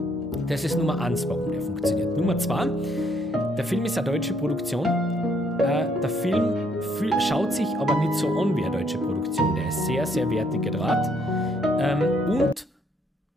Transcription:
0, 0, Header, 1, 2, 480
1, 0, Start_track
1, 0, Tempo, 751880
1, 217, Time_signature, 4, 2, 24, 8
1, 4055, Tempo, 771208
1, 5015, Tempo, 753769
1, 7964, End_track
2, 0, Start_track
2, 0, Title_t, "Felt piano"
2, 0, Program_c, 0, 0
2, 0, Control_c, 0, 64, 127
2, 0, Note_on_c, 0, 46, 39
2, 0, Note_on_c, 0, 51, 40
2, 0, Note_on_c, 0, 54, 41
2, 0, Note_on_c, 0, 63, 42
2, 0, Note_on_c, 0, 75, 72
2, 115, Note_off_c, 0, 54, 0
2, 205, Note_on_c, 0, 37, 48
2, 216, Note_off_c, 0, 63, 0
2, 228, Control_c, 0, 64, 0
2, 229, Note_off_c, 0, 75, 0
2, 232, Note_off_c, 0, 46, 0
2, 234, Note_off_c, 0, 51, 0
2, 320, Control_c, 0, 64, 127
2, 449, Note_on_c, 0, 71, 68
2, 453, Note_on_c, 0, 53, 39
2, 698, Note_on_c, 0, 56, 41
2, 845, Note_off_c, 0, 53, 0
2, 934, Note_on_c, 0, 63, 42
2, 1085, Note_off_c, 0, 56, 0
2, 1151, Note_off_c, 0, 37, 0
2, 1172, Note_on_c, 0, 73, 71
2, 1175, Note_on_c, 0, 44, 40
2, 1177, Note_off_c, 0, 71, 0
2, 1321, Note_off_c, 0, 63, 0
2, 1420, Note_on_c, 0, 53, 46
2, 1563, Note_off_c, 0, 44, 0
2, 1658, Note_on_c, 0, 56, 43
2, 1806, Note_off_c, 0, 53, 0
2, 1899, Note_on_c, 0, 63, 45
2, 2043, Note_off_c, 0, 56, 0
2, 2130, Note_on_c, 0, 75, 78
2, 2132, Note_on_c, 0, 46, 49
2, 2136, Note_off_c, 0, 73, 0
2, 2139, Note_off_c, 0, 63, 0
2, 2152, Control_c, 0, 64, 0
2, 2264, Control_c, 0, 64, 127
2, 2380, Note_on_c, 0, 58, 41
2, 2617, Note_on_c, 0, 61, 49
2, 2762, Note_off_c, 0, 58, 0
2, 2855, Note_on_c, 0, 65, 48
2, 3001, Note_off_c, 0, 61, 0
2, 3068, Note_off_c, 0, 46, 0
2, 3093, Note_off_c, 0, 75, 0
2, 3095, Note_on_c, 0, 77, 97
2, 3097, Note_on_c, 0, 53, 47
2, 3241, Note_off_c, 0, 65, 0
2, 3340, Note_on_c, 0, 58, 48
2, 3481, Note_off_c, 0, 53, 0
2, 3571, Note_on_c, 0, 73, 88
2, 3575, Note_on_c, 0, 61, 49
2, 3576, Note_off_c, 0, 77, 0
2, 3722, Note_off_c, 0, 58, 0
2, 3802, Note_on_c, 0, 65, 50
2, 3958, Note_off_c, 0, 61, 0
2, 4038, Note_on_c, 0, 75, 91
2, 4043, Note_on_c, 0, 44, 59
2, 4049, Note_off_c, 0, 65, 0
2, 4052, Note_off_c, 0, 73, 0
2, 4068, Control_c, 0, 64, 0
2, 4168, Control_c, 0, 64, 127
2, 4291, Note_on_c, 0, 56, 49
2, 4530, Note_on_c, 0, 80, 100
2, 4533, Note_off_c, 0, 75, 0
2, 4533, Note_on_c, 0, 59, 48
2, 4684, Note_off_c, 0, 56, 0
2, 4776, Note_on_c, 0, 63, 51
2, 4918, Note_off_c, 0, 59, 0
2, 4985, Note_off_c, 0, 44, 0
2, 5007, Note_on_c, 0, 83, 112
2, 5010, Note_off_c, 0, 80, 0
2, 5011, Note_on_c, 0, 51, 50
2, 5157, Note_off_c, 0, 63, 0
2, 5251, Note_on_c, 0, 56, 51
2, 5396, Note_off_c, 0, 51, 0
2, 5488, Note_on_c, 0, 59, 54
2, 5636, Note_off_c, 0, 56, 0
2, 5726, Note_on_c, 0, 63, 53
2, 5875, Note_off_c, 0, 59, 0
2, 5960, Note_on_c, 0, 82, 110
2, 5964, Note_on_c, 0, 39, 62
2, 5969, Note_off_c, 0, 83, 0
2, 5970, Note_off_c, 0, 63, 0
2, 5983, Control_c, 0, 64, 0
2, 6084, Control_c, 0, 64, 127
2, 6208, Note_on_c, 0, 54, 47
2, 6447, Note_on_c, 0, 63, 55
2, 6597, Note_off_c, 0, 54, 0
2, 6683, Note_on_c, 0, 54, 51
2, 6837, Note_off_c, 0, 63, 0
2, 6907, Note_off_c, 0, 39, 0
2, 6918, Note_on_c, 0, 78, 99
2, 6924, Note_on_c, 0, 46, 50
2, 6930, Note_off_c, 0, 82, 0
2, 7074, Note_off_c, 0, 54, 0
2, 7167, Note_on_c, 0, 54, 51
2, 7313, Note_off_c, 0, 46, 0
2, 7396, Note_on_c, 0, 75, 99
2, 7399, Note_on_c, 0, 63, 48
2, 7406, Note_off_c, 0, 78, 0
2, 7555, Note_off_c, 0, 54, 0
2, 7633, Note_on_c, 0, 71, 93
2, 7640, Note_on_c, 0, 54, 50
2, 7646, Note_off_c, 0, 75, 0
2, 7792, Note_off_c, 0, 63, 0
2, 7884, Note_on_c, 0, 73, 81
2, 7886, Note_off_c, 0, 71, 0
2, 7888, Note_on_c, 0, 37, 59
2, 7889, Note_off_c, 0, 54, 0
2, 7909, Control_c, 0, 64, 0
2, 7964, Note_off_c, 0, 37, 0
2, 7964, Note_off_c, 0, 73, 0
2, 7964, End_track
0, 0, End_of_file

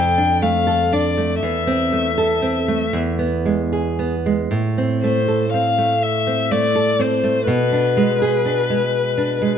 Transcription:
0, 0, Header, 1, 3, 480
1, 0, Start_track
1, 0, Key_signature, 0, "minor"
1, 0, Tempo, 1000000
1, 685, Time_signature, 6, 3, 24, 8
1, 1166, Tempo, 1032702
1, 2606, Tempo, 970874
1, 4607, End_track
2, 0, Start_track
2, 0, Title_t, "Violin"
2, 0, Program_c, 0, 40
2, 0, Note_on_c, 0, 79, 62
2, 203, Note_on_c, 0, 77, 58
2, 210, Note_off_c, 0, 79, 0
2, 445, Note_on_c, 0, 74, 50
2, 452, Note_off_c, 0, 77, 0
2, 682, Note_off_c, 0, 74, 0
2, 685, Note_on_c, 0, 76, 50
2, 1388, Note_off_c, 0, 76, 0
2, 2371, Note_on_c, 0, 72, 55
2, 2590, Note_off_c, 0, 72, 0
2, 2604, Note_on_c, 0, 77, 57
2, 2852, Note_on_c, 0, 76, 52
2, 2859, Note_off_c, 0, 77, 0
2, 3093, Note_on_c, 0, 74, 59
2, 3101, Note_off_c, 0, 76, 0
2, 3337, Note_on_c, 0, 72, 53
2, 3344, Note_off_c, 0, 74, 0
2, 3570, Note_off_c, 0, 72, 0
2, 3573, Note_on_c, 0, 71, 62
2, 4607, Note_off_c, 0, 71, 0
2, 4607, End_track
3, 0, Start_track
3, 0, Title_t, "Nylon-string guitar"
3, 0, Program_c, 1, 24
3, 0, Note_on_c, 1, 41, 58
3, 85, Note_on_c, 1, 62, 41
3, 202, Note_on_c, 1, 57, 42
3, 275, Note_off_c, 1, 62, 0
3, 320, Note_on_c, 1, 69, 40
3, 394, Note_off_c, 1, 57, 0
3, 443, Note_on_c, 1, 62, 38
3, 515, Note_off_c, 1, 69, 0
3, 563, Note_on_c, 1, 57, 31
3, 637, Note_off_c, 1, 62, 0
3, 663, Note_off_c, 1, 41, 0
3, 685, Note_off_c, 1, 57, 0
3, 685, Note_on_c, 1, 40, 53
3, 802, Note_on_c, 1, 60, 39
3, 923, Note_on_c, 1, 57, 37
3, 996, Note_off_c, 1, 60, 0
3, 1045, Note_on_c, 1, 69, 36
3, 1117, Note_off_c, 1, 57, 0
3, 1162, Note_on_c, 1, 60, 33
3, 1236, Note_off_c, 1, 69, 0
3, 1283, Note_on_c, 1, 57, 35
3, 1352, Note_off_c, 1, 60, 0
3, 1383, Note_off_c, 1, 40, 0
3, 1399, Note_on_c, 1, 40, 46
3, 1402, Note_off_c, 1, 57, 0
3, 1518, Note_on_c, 1, 59, 34
3, 1643, Note_on_c, 1, 56, 33
3, 1713, Note_off_c, 1, 59, 0
3, 1768, Note_on_c, 1, 68, 33
3, 1838, Note_off_c, 1, 56, 0
3, 1891, Note_on_c, 1, 59, 38
3, 1964, Note_off_c, 1, 68, 0
3, 2017, Note_on_c, 1, 56, 34
3, 2087, Note_off_c, 1, 59, 0
3, 2114, Note_off_c, 1, 40, 0
3, 2132, Note_on_c, 1, 45, 50
3, 2136, Note_off_c, 1, 56, 0
3, 2258, Note_on_c, 1, 60, 39
3, 2377, Note_on_c, 1, 57, 41
3, 2446, Note_off_c, 1, 60, 0
3, 2491, Note_on_c, 1, 69, 41
3, 2563, Note_off_c, 1, 57, 0
3, 2612, Note_on_c, 1, 60, 39
3, 2681, Note_off_c, 1, 69, 0
3, 2733, Note_on_c, 1, 57, 37
3, 2805, Note_off_c, 1, 60, 0
3, 2973, Note_on_c, 1, 60, 39
3, 3089, Note_off_c, 1, 57, 0
3, 3095, Note_on_c, 1, 57, 38
3, 3166, Note_off_c, 1, 60, 0
3, 3212, Note_on_c, 1, 69, 41
3, 3288, Note_off_c, 1, 57, 0
3, 3331, Note_on_c, 1, 60, 43
3, 3407, Note_off_c, 1, 69, 0
3, 3451, Note_on_c, 1, 57, 35
3, 3526, Note_off_c, 1, 60, 0
3, 3557, Note_off_c, 1, 45, 0
3, 3568, Note_on_c, 1, 47, 55
3, 3574, Note_off_c, 1, 57, 0
3, 3691, Note_on_c, 1, 62, 42
3, 3813, Note_on_c, 1, 56, 48
3, 3887, Note_off_c, 1, 62, 0
3, 3936, Note_on_c, 1, 68, 43
3, 4008, Note_off_c, 1, 56, 0
3, 4053, Note_on_c, 1, 62, 41
3, 4129, Note_off_c, 1, 68, 0
3, 4175, Note_on_c, 1, 56, 48
3, 4247, Note_off_c, 1, 62, 0
3, 4410, Note_on_c, 1, 62, 50
3, 4523, Note_off_c, 1, 56, 0
3, 4529, Note_on_c, 1, 56, 44
3, 4598, Note_off_c, 1, 62, 0
3, 4607, Note_off_c, 1, 47, 0
3, 4607, Note_off_c, 1, 56, 0
3, 4607, End_track
0, 0, End_of_file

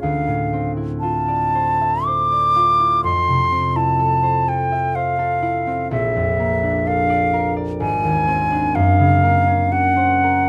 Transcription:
0, 0, Header, 1, 3, 480
1, 0, Start_track
1, 0, Tempo, 998336
1, 10, Time_signature, 3, 2, 24, 8
1, 490, Tempo, 1047120
1, 970, Tempo, 978793
1, 1450, Tempo, 960000
1, 2890, Tempo, 940439
1, 4330, Tempo, 969305
1, 4810, Tempo, 1039861
1, 5164, End_track
2, 0, Start_track
2, 0, Title_t, "Flute"
2, 0, Program_c, 0, 73
2, 6, Note_on_c, 0, 77, 57
2, 346, Note_off_c, 0, 77, 0
2, 480, Note_on_c, 0, 81, 59
2, 963, Note_on_c, 0, 86, 66
2, 970, Note_off_c, 0, 81, 0
2, 1445, Note_off_c, 0, 86, 0
2, 1448, Note_on_c, 0, 84, 69
2, 1808, Note_on_c, 0, 81, 62
2, 1816, Note_off_c, 0, 84, 0
2, 2170, Note_on_c, 0, 79, 62
2, 2178, Note_off_c, 0, 81, 0
2, 2404, Note_on_c, 0, 77, 64
2, 2412, Note_off_c, 0, 79, 0
2, 2883, Note_off_c, 0, 77, 0
2, 2886, Note_on_c, 0, 76, 67
2, 3373, Note_on_c, 0, 77, 71
2, 3380, Note_off_c, 0, 76, 0
2, 3715, Note_off_c, 0, 77, 0
2, 3850, Note_on_c, 0, 80, 74
2, 4333, Note_on_c, 0, 77, 83
2, 4340, Note_off_c, 0, 80, 0
2, 4811, Note_on_c, 0, 78, 82
2, 4818, Note_off_c, 0, 77, 0
2, 5164, Note_off_c, 0, 78, 0
2, 5164, End_track
3, 0, Start_track
3, 0, Title_t, "Harp"
3, 0, Program_c, 1, 46
3, 0, Note_on_c, 1, 65, 36
3, 0, Note_on_c, 1, 72, 30
3, 13, Note_on_c, 1, 38, 38
3, 132, Note_on_c, 1, 45, 30
3, 255, Note_on_c, 1, 60, 36
3, 370, Note_on_c, 1, 64, 32
3, 488, Note_off_c, 1, 65, 0
3, 493, Note_on_c, 1, 65, 33
3, 611, Note_on_c, 1, 74, 31
3, 727, Note_off_c, 1, 72, 0
3, 733, Note_on_c, 1, 72, 37
3, 854, Note_on_c, 1, 76, 36
3, 968, Note_off_c, 1, 72, 0
3, 973, Note_on_c, 1, 72, 34
3, 1088, Note_off_c, 1, 74, 0
3, 1094, Note_on_c, 1, 74, 36
3, 1206, Note_off_c, 1, 65, 0
3, 1212, Note_on_c, 1, 65, 36
3, 1324, Note_off_c, 1, 64, 0
3, 1330, Note_on_c, 1, 64, 34
3, 1447, Note_on_c, 1, 41, 41
3, 1469, Note_off_c, 1, 74, 0
3, 1470, Note_off_c, 1, 45, 0
3, 1471, Note_off_c, 1, 38, 0
3, 1570, Note_on_c, 1, 48, 32
3, 1682, Note_off_c, 1, 60, 0
3, 1688, Note_on_c, 1, 60, 37
3, 1801, Note_off_c, 1, 64, 0
3, 1807, Note_on_c, 1, 64, 36
3, 1924, Note_on_c, 1, 69, 40
3, 2037, Note_off_c, 1, 72, 0
3, 2043, Note_on_c, 1, 72, 34
3, 2160, Note_off_c, 1, 69, 0
3, 2166, Note_on_c, 1, 69, 41
3, 2282, Note_off_c, 1, 76, 0
3, 2288, Note_on_c, 1, 76, 43
3, 2399, Note_off_c, 1, 72, 0
3, 2405, Note_on_c, 1, 72, 35
3, 2516, Note_off_c, 1, 69, 0
3, 2522, Note_on_c, 1, 69, 40
3, 2633, Note_off_c, 1, 64, 0
3, 2639, Note_on_c, 1, 64, 43
3, 2756, Note_off_c, 1, 60, 0
3, 2762, Note_on_c, 1, 60, 38
3, 2883, Note_on_c, 1, 34, 48
3, 2905, Note_off_c, 1, 60, 0
3, 2906, Note_off_c, 1, 72, 0
3, 2907, Note_off_c, 1, 41, 0
3, 2909, Note_off_c, 1, 48, 0
3, 3009, Note_on_c, 1, 41, 35
3, 3129, Note_on_c, 1, 58, 42
3, 3163, Note_off_c, 1, 65, 0
3, 3250, Note_on_c, 1, 62, 42
3, 3366, Note_off_c, 1, 69, 0
3, 3373, Note_on_c, 1, 69, 44
3, 3488, Note_on_c, 1, 74, 42
3, 3609, Note_on_c, 1, 70, 43
3, 3720, Note_off_c, 1, 74, 0
3, 3727, Note_on_c, 1, 74, 45
3, 3848, Note_on_c, 1, 32, 47
3, 3863, Note_off_c, 1, 64, 0
3, 3864, Note_off_c, 1, 34, 0
3, 3866, Note_off_c, 1, 41, 0
3, 3866, Note_off_c, 1, 58, 0
3, 3866, Note_off_c, 1, 76, 0
3, 3867, Note_off_c, 1, 70, 0
3, 3868, Note_off_c, 1, 69, 0
3, 3970, Note_on_c, 1, 39, 39
3, 4090, Note_on_c, 1, 60, 46
3, 4207, Note_off_c, 1, 62, 0
3, 4213, Note_on_c, 1, 62, 41
3, 4334, Note_on_c, 1, 42, 52
3, 4348, Note_off_c, 1, 74, 0
3, 4349, Note_off_c, 1, 32, 0
3, 4350, Note_off_c, 1, 39, 0
3, 4351, Note_off_c, 1, 62, 0
3, 4451, Note_on_c, 1, 49, 42
3, 4571, Note_on_c, 1, 58, 47
3, 4692, Note_on_c, 1, 61, 42
3, 4810, Note_on_c, 1, 66, 48
3, 4924, Note_on_c, 1, 72, 44
3, 5050, Note_on_c, 1, 70, 43
3, 5164, Note_off_c, 1, 42, 0
3, 5164, Note_off_c, 1, 49, 0
3, 5164, Note_off_c, 1, 58, 0
3, 5164, Note_off_c, 1, 60, 0
3, 5164, Note_off_c, 1, 61, 0
3, 5164, Note_off_c, 1, 66, 0
3, 5164, Note_off_c, 1, 70, 0
3, 5164, Note_off_c, 1, 72, 0
3, 5164, End_track
0, 0, End_of_file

